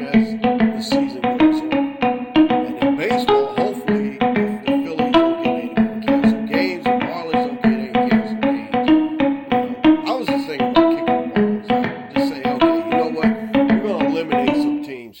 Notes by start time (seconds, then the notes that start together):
0.14 A3
0.44 B3
0.60 A3
0.92 C#4
1.24 B3
1.40 D#4
1.72 C#4
2.02 B3
2.36 D#4
2.50 B3
2.82 C#4
3.11 B3
3.29 G#4
3.58 B3
3.88 G#3
4.21 B3
4.36 G#3
4.68 C#4
4.99 B3
5.14 E4
5.45 B3
5.77 A3
6.08 C#4
6.24 A3
6.54 C#4
6.86 B3
7.01 muted clean electric guitar stroke
7.34 B3
7.64 A3
7.95 B3
8.11 A3
8.43 C#4
8.74 B3
8.88 D#4
9.20 C#4
9.52 B3
9.84 D#4
10.28 C#4
10.60 B3
10.76 E4
11.08 B3
11.36 G#3
11.70 B3
11.84 muted clean electric guitar stroke
12.16 C#4
12.45 B3
12.61 E4
12.92 B3
13.23 A3
13.55 C#4
13.70 A3
14.01 C#4
14.32 B3
14.48 D4